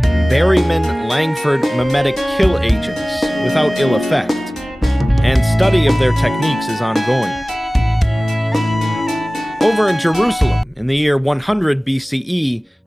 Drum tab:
HH |x--x--x--x--x--x--x--x--x--x--|x--x--x--x--x--x--x--x--------|x--x--x--x--x--x--x--x--x--x--|x--x--x--x--x--x--x--x--x--x--|
SD |------o-----------o-----o-----|---o--o-----------o-----o-----|---o--o-----------o-----------|------o--o--o--o--o-----o--o--|
T2 |------------------------------|--------------------------o---|------------------------------|------------------------------|
FT |------------------------------|----------------------------o-|------------------------------|------------------------------|
BD |o--------------------------o--|o-----------------------------|o--------------------------o--|o--------------------------o--|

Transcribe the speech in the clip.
Berryman Langford memetic kill agents without ill effect, and study of their techniques is ongoing. Over in Jerusalem, in the year 100 BCE,